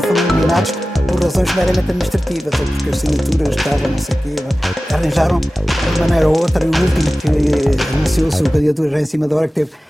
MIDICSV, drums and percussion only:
0, 0, Header, 1, 3, 480
1, 0, Start_track
1, 0, Tempo, 526316
1, 630, Time_signature, 4, 2, 24, 8
1, 7850, End_track
2, 0, Start_track
2, 0, Title_t, "Percussion blips"
2, 31, Note_on_c, 9, 60, 84
2, 123, Note_off_c, 9, 60, 0
2, 271, Note_on_c, 9, 60, 84
2, 362, Note_off_c, 9, 60, 0
2, 630, Note_on_c, 9, 60, 52
2, 722, Note_off_c, 9, 60, 0
2, 992, Note_on_c, 9, 60, 79
2, 1083, Note_off_c, 9, 60, 0
2, 1470, Note_on_c, 9, 60, 51
2, 1561, Note_off_c, 9, 60, 0
2, 1830, Note_on_c, 9, 60, 78
2, 1921, Note_off_c, 9, 60, 0
2, 2070, Note_on_c, 9, 60, 51
2, 2161, Note_off_c, 9, 60, 0
2, 2310, Note_on_c, 9, 60, 52
2, 2401, Note_off_c, 9, 60, 0
2, 2670, Note_on_c, 9, 60, 73
2, 2761, Note_off_c, 9, 60, 0
2, 2911, Note_on_c, 9, 60, 50
2, 3002, Note_off_c, 9, 60, 0
2, 3151, Note_on_c, 9, 60, 49
2, 3211, Note_off_c, 9, 60, 0
2, 3211, Note_on_c, 9, 60, 42
2, 3271, Note_off_c, 9, 60, 0
2, 3271, Note_on_c, 9, 60, 31
2, 3331, Note_off_c, 9, 60, 0
2, 3331, Note_on_c, 9, 60, 28
2, 3422, Note_off_c, 9, 60, 0
2, 3510, Note_on_c, 9, 60, 79
2, 3601, Note_off_c, 9, 60, 0
2, 3750, Note_on_c, 9, 60, 52
2, 3841, Note_off_c, 9, 60, 0
2, 3990, Note_on_c, 9, 60, 49
2, 4082, Note_off_c, 9, 60, 0
2, 4350, Note_on_c, 9, 60, 79
2, 4441, Note_off_c, 9, 60, 0
2, 4591, Note_on_c, 9, 60, 45
2, 4670, Note_off_c, 9, 60, 0
2, 4670, Note_on_c, 9, 60, 37
2, 4750, Note_off_c, 9, 60, 0
2, 4750, Note_on_c, 9, 60, 32
2, 4830, Note_off_c, 9, 60, 0
2, 4830, Note_on_c, 9, 60, 49
2, 4921, Note_off_c, 9, 60, 0
2, 5191, Note_on_c, 9, 60, 33
2, 5271, Note_off_c, 9, 60, 0
2, 5271, Note_on_c, 9, 60, 45
2, 5350, Note_off_c, 9, 60, 0
2, 5350, Note_on_c, 9, 60, 55
2, 5431, Note_off_c, 9, 60, 0
2, 5431, Note_on_c, 9, 60, 46
2, 5461, Note_off_c, 9, 60, 0
2, 5461, Note_on_c, 9, 60, 40
2, 5490, Note_off_c, 9, 60, 0
2, 5490, Note_on_c, 9, 60, 32
2, 5520, Note_off_c, 9, 60, 0
2, 5520, Note_on_c, 9, 60, 27
2, 5550, Note_off_c, 9, 60, 0
2, 5550, Note_on_c, 9, 60, 20
2, 5580, Note_off_c, 9, 60, 0
2, 5580, Note_on_c, 9, 60, 17
2, 5609, Note_off_c, 9, 60, 0
2, 5609, Note_on_c, 9, 60, 14
2, 5640, Note_off_c, 9, 60, 0
2, 5640, Note_on_c, 9, 60, 11
2, 5670, Note_off_c, 9, 60, 0
2, 5670, Note_on_c, 9, 60, 48
2, 5761, Note_off_c, 9, 60, 0
2, 6029, Note_on_c, 9, 60, 70
2, 6120, Note_off_c, 9, 60, 0
2, 6269, Note_on_c, 9, 60, 23
2, 6309, Note_off_c, 9, 60, 0
2, 6309, Note_on_c, 9, 60, 31
2, 6349, Note_off_c, 9, 60, 0
2, 6349, Note_on_c, 9, 60, 39
2, 6440, Note_off_c, 9, 60, 0
2, 6448, Note_on_c, 9, 60, 51
2, 6539, Note_off_c, 9, 60, 0
2, 6869, Note_on_c, 9, 60, 73
2, 6960, Note_off_c, 9, 60, 0
2, 7111, Note_on_c, 9, 60, 47
2, 7202, Note_off_c, 9, 60, 0
2, 7350, Note_on_c, 9, 60, 49
2, 7441, Note_off_c, 9, 60, 0
2, 7710, Note_on_c, 9, 60, 70
2, 7802, Note_off_c, 9, 60, 0
2, 7850, End_track
3, 0, Start_track
3, 0, Title_t, "Drums"
3, 151, Note_on_c, 9, 39, 111
3, 242, Note_off_c, 9, 39, 0
3, 271, Note_on_c, 9, 42, 51
3, 362, Note_off_c, 9, 42, 0
3, 391, Note_on_c, 9, 42, 54
3, 451, Note_off_c, 9, 42, 0
3, 451, Note_on_c, 9, 42, 66
3, 511, Note_off_c, 9, 42, 0
3, 511, Note_on_c, 9, 39, 59
3, 511, Note_on_c, 9, 42, 34
3, 591, Note_off_c, 9, 42, 0
3, 591, Note_on_c, 9, 42, 48
3, 602, Note_off_c, 9, 39, 0
3, 630, Note_off_c, 9, 42, 0
3, 630, Note_on_c, 9, 42, 94
3, 670, Note_off_c, 9, 42, 0
3, 670, Note_on_c, 9, 42, 56
3, 751, Note_off_c, 9, 42, 0
3, 751, Note_on_c, 9, 42, 38
3, 842, Note_off_c, 9, 42, 0
3, 871, Note_on_c, 9, 36, 112
3, 871, Note_on_c, 9, 42, 65
3, 962, Note_off_c, 9, 36, 0
3, 962, Note_off_c, 9, 42, 0
3, 992, Note_on_c, 9, 42, 37
3, 1032, Note_off_c, 9, 42, 0
3, 1032, Note_on_c, 9, 42, 30
3, 1071, Note_off_c, 9, 42, 0
3, 1071, Note_on_c, 9, 42, 24
3, 1111, Note_off_c, 9, 42, 0
3, 1111, Note_on_c, 9, 42, 90
3, 1191, Note_off_c, 9, 42, 0
3, 1191, Note_on_c, 9, 42, 14
3, 1231, Note_off_c, 9, 42, 0
3, 1231, Note_on_c, 9, 36, 103
3, 1231, Note_on_c, 9, 42, 41
3, 1322, Note_off_c, 9, 36, 0
3, 1322, Note_off_c, 9, 42, 0
3, 1351, Note_on_c, 9, 39, 114
3, 1351, Note_on_c, 9, 42, 63
3, 1442, Note_off_c, 9, 39, 0
3, 1442, Note_off_c, 9, 42, 0
3, 1530, Note_on_c, 9, 42, 38
3, 1591, Note_off_c, 9, 42, 0
3, 1591, Note_on_c, 9, 36, 110
3, 1591, Note_on_c, 9, 42, 96
3, 1682, Note_off_c, 9, 36, 0
3, 1682, Note_off_c, 9, 42, 0
3, 1830, Note_on_c, 9, 42, 64
3, 1921, Note_off_c, 9, 42, 0
3, 1950, Note_on_c, 9, 36, 95
3, 1950, Note_on_c, 9, 42, 17
3, 1990, Note_off_c, 9, 42, 0
3, 1990, Note_on_c, 9, 42, 22
3, 2030, Note_off_c, 9, 42, 0
3, 2030, Note_on_c, 9, 42, 23
3, 2042, Note_off_c, 9, 36, 0
3, 2070, Note_off_c, 9, 42, 0
3, 2070, Note_on_c, 9, 42, 26
3, 2110, Note_off_c, 9, 42, 0
3, 2110, Note_on_c, 9, 42, 30
3, 2150, Note_off_c, 9, 42, 0
3, 2150, Note_on_c, 9, 42, 34
3, 2189, Note_off_c, 9, 42, 0
3, 2189, Note_on_c, 9, 42, 36
3, 2281, Note_off_c, 9, 42, 0
3, 2310, Note_on_c, 9, 36, 115
3, 2310, Note_on_c, 9, 39, 113
3, 2310, Note_on_c, 9, 42, 39
3, 2401, Note_off_c, 9, 39, 0
3, 2401, Note_off_c, 9, 42, 0
3, 2402, Note_off_c, 9, 36, 0
3, 2429, Note_on_c, 9, 42, 37
3, 2521, Note_off_c, 9, 42, 0
3, 2550, Note_on_c, 9, 42, 90
3, 2641, Note_off_c, 9, 42, 0
3, 2670, Note_on_c, 9, 36, 104
3, 2670, Note_on_c, 9, 42, 40
3, 2761, Note_off_c, 9, 42, 0
3, 2762, Note_off_c, 9, 36, 0
3, 2790, Note_on_c, 9, 42, 62
3, 2819, Note_off_c, 9, 42, 0
3, 2819, Note_on_c, 9, 42, 49
3, 2850, Note_off_c, 9, 42, 0
3, 2850, Note_on_c, 9, 42, 42
3, 2881, Note_off_c, 9, 42, 0
3, 2881, Note_on_c, 9, 42, 33
3, 2911, Note_off_c, 9, 42, 0
3, 2911, Note_on_c, 9, 42, 39
3, 2941, Note_off_c, 9, 42, 0
3, 2941, Note_on_c, 9, 42, 23
3, 2971, Note_off_c, 9, 42, 0
3, 2971, Note_on_c, 9, 42, 19
3, 3001, Note_off_c, 9, 42, 0
3, 3001, Note_on_c, 9, 42, 15
3, 3030, Note_off_c, 9, 42, 0
3, 3030, Note_on_c, 9, 36, 113
3, 3030, Note_on_c, 9, 42, 92
3, 3121, Note_off_c, 9, 36, 0
3, 3122, Note_off_c, 9, 42, 0
3, 3151, Note_on_c, 9, 42, 40
3, 3242, Note_off_c, 9, 42, 0
3, 3271, Note_on_c, 9, 39, 119
3, 3271, Note_on_c, 9, 42, 65
3, 3331, Note_off_c, 9, 42, 0
3, 3331, Note_on_c, 9, 42, 52
3, 3362, Note_off_c, 9, 39, 0
3, 3390, Note_on_c, 9, 36, 101
3, 3391, Note_off_c, 9, 42, 0
3, 3391, Note_on_c, 9, 42, 42
3, 3450, Note_off_c, 9, 42, 0
3, 3450, Note_on_c, 9, 42, 32
3, 3481, Note_off_c, 9, 36, 0
3, 3541, Note_off_c, 9, 42, 0
3, 3631, Note_on_c, 9, 42, 39
3, 3722, Note_off_c, 9, 42, 0
3, 3750, Note_on_c, 9, 36, 118
3, 3750, Note_on_c, 9, 42, 66
3, 3841, Note_off_c, 9, 36, 0
3, 3841, Note_off_c, 9, 42, 0
3, 3990, Note_on_c, 9, 42, 89
3, 4082, Note_off_c, 9, 42, 0
3, 4110, Note_on_c, 9, 36, 102
3, 4110, Note_on_c, 9, 42, 39
3, 4201, Note_off_c, 9, 36, 0
3, 4202, Note_off_c, 9, 42, 0
3, 4230, Note_on_c, 9, 39, 116
3, 4230, Note_on_c, 9, 42, 40
3, 4322, Note_off_c, 9, 39, 0
3, 4322, Note_off_c, 9, 42, 0
3, 4350, Note_on_c, 9, 42, 37
3, 4441, Note_off_c, 9, 42, 0
3, 4470, Note_on_c, 9, 36, 116
3, 4470, Note_on_c, 9, 42, 91
3, 4561, Note_off_c, 9, 36, 0
3, 4561, Note_off_c, 9, 42, 0
3, 4591, Note_on_c, 9, 42, 38
3, 4682, Note_off_c, 9, 42, 0
3, 4710, Note_on_c, 9, 42, 64
3, 4801, Note_off_c, 9, 42, 0
3, 4830, Note_on_c, 9, 36, 105
3, 4921, Note_off_c, 9, 36, 0
3, 4951, Note_on_c, 9, 42, 92
3, 5042, Note_off_c, 9, 42, 0
3, 5070, Note_on_c, 9, 42, 39
3, 5161, Note_off_c, 9, 42, 0
3, 5190, Note_on_c, 9, 36, 117
3, 5191, Note_on_c, 9, 39, 117
3, 5191, Note_on_c, 9, 42, 62
3, 5230, Note_off_c, 9, 39, 0
3, 5230, Note_on_c, 9, 39, 94
3, 5271, Note_off_c, 9, 39, 0
3, 5271, Note_on_c, 9, 39, 78
3, 5281, Note_off_c, 9, 36, 0
3, 5282, Note_off_c, 9, 42, 0
3, 5310, Note_off_c, 9, 39, 0
3, 5310, Note_on_c, 9, 39, 61
3, 5310, Note_on_c, 9, 42, 39
3, 5350, Note_off_c, 9, 39, 0
3, 5350, Note_on_c, 9, 39, 52
3, 5390, Note_off_c, 9, 39, 0
3, 5390, Note_on_c, 9, 39, 41
3, 5402, Note_off_c, 9, 42, 0
3, 5431, Note_on_c, 9, 42, 94
3, 5481, Note_off_c, 9, 39, 0
3, 5522, Note_off_c, 9, 42, 0
3, 5550, Note_on_c, 9, 36, 104
3, 5550, Note_on_c, 9, 42, 39
3, 5641, Note_off_c, 9, 36, 0
3, 5641, Note_off_c, 9, 42, 0
3, 5790, Note_on_c, 9, 42, 36
3, 5820, Note_off_c, 9, 42, 0
3, 5820, Note_on_c, 9, 42, 30
3, 5850, Note_off_c, 9, 42, 0
3, 5850, Note_on_c, 9, 42, 26
3, 5880, Note_off_c, 9, 42, 0
3, 5880, Note_on_c, 9, 42, 21
3, 5909, Note_off_c, 9, 42, 0
3, 5909, Note_on_c, 9, 42, 85
3, 5910, Note_on_c, 9, 36, 122
3, 5939, Note_off_c, 9, 42, 0
3, 5939, Note_on_c, 9, 42, 13
3, 5969, Note_off_c, 9, 42, 0
3, 5969, Note_on_c, 9, 42, 11
3, 5999, Note_off_c, 9, 42, 0
3, 5999, Note_on_c, 9, 42, 9
3, 6001, Note_off_c, 9, 36, 0
3, 6029, Note_off_c, 9, 42, 0
3, 6029, Note_on_c, 9, 42, 38
3, 6120, Note_off_c, 9, 42, 0
3, 6149, Note_on_c, 9, 39, 116
3, 6209, Note_on_c, 9, 42, 39
3, 6240, Note_off_c, 9, 39, 0
3, 6269, Note_off_c, 9, 42, 0
3, 6269, Note_on_c, 9, 42, 37
3, 6270, Note_on_c, 9, 36, 103
3, 6360, Note_off_c, 9, 42, 0
3, 6361, Note_off_c, 9, 36, 0
3, 6389, Note_on_c, 9, 42, 83
3, 6412, Note_off_c, 9, 42, 0
3, 6412, Note_on_c, 9, 42, 70
3, 6436, Note_off_c, 9, 42, 0
3, 6436, Note_on_c, 9, 42, 57
3, 6460, Note_off_c, 9, 42, 0
3, 6460, Note_on_c, 9, 42, 48
3, 6484, Note_off_c, 9, 42, 0
3, 6484, Note_on_c, 9, 42, 37
3, 6509, Note_off_c, 9, 42, 0
3, 6509, Note_on_c, 9, 42, 34
3, 6568, Note_off_c, 9, 42, 0
3, 6568, Note_on_c, 9, 42, 29
3, 6629, Note_off_c, 9, 42, 0
3, 6629, Note_on_c, 9, 42, 62
3, 6630, Note_on_c, 9, 36, 116
3, 6689, Note_off_c, 9, 42, 0
3, 6689, Note_on_c, 9, 42, 19
3, 6721, Note_off_c, 9, 36, 0
3, 6750, Note_off_c, 9, 42, 0
3, 6750, Note_on_c, 9, 42, 17
3, 6779, Note_off_c, 9, 42, 0
3, 6779, Note_on_c, 9, 42, 18
3, 6809, Note_off_c, 9, 42, 0
3, 6809, Note_on_c, 9, 42, 22
3, 6839, Note_off_c, 9, 42, 0
3, 6839, Note_on_c, 9, 42, 23
3, 6869, Note_off_c, 9, 42, 0
3, 6869, Note_on_c, 9, 42, 26
3, 6900, Note_off_c, 9, 42, 0
3, 6900, Note_on_c, 9, 42, 30
3, 6930, Note_off_c, 9, 42, 0
3, 6930, Note_on_c, 9, 42, 31
3, 6960, Note_off_c, 9, 42, 0
3, 6960, Note_on_c, 9, 42, 33
3, 6990, Note_on_c, 9, 36, 105
3, 7049, Note_off_c, 9, 42, 0
3, 7049, Note_on_c, 9, 42, 39
3, 7081, Note_off_c, 9, 36, 0
3, 7111, Note_off_c, 9, 42, 0
3, 7111, Note_on_c, 9, 39, 116
3, 7111, Note_on_c, 9, 42, 61
3, 7202, Note_off_c, 9, 39, 0
3, 7202, Note_off_c, 9, 42, 0
3, 7230, Note_on_c, 9, 42, 37
3, 7321, Note_off_c, 9, 42, 0
3, 7350, Note_on_c, 9, 36, 118
3, 7350, Note_on_c, 9, 42, 90
3, 7441, Note_off_c, 9, 36, 0
3, 7441, Note_off_c, 9, 42, 0
3, 7470, Note_on_c, 9, 42, 37
3, 7561, Note_off_c, 9, 42, 0
3, 7591, Note_on_c, 9, 42, 63
3, 7682, Note_off_c, 9, 42, 0
3, 7710, Note_on_c, 9, 36, 96
3, 7710, Note_on_c, 9, 42, 39
3, 7790, Note_off_c, 9, 36, 0
3, 7790, Note_on_c, 9, 36, 78
3, 7802, Note_off_c, 9, 42, 0
3, 7850, Note_off_c, 9, 36, 0
3, 7850, End_track
0, 0, End_of_file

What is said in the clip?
foram eliminados por razões meramente administrativas ou porque as assinaturas estavam não sei quê. Não? É? Arranjaram uma maneira ou outra. E o último que anunciou a sua candidatura já em cima da hora, que teve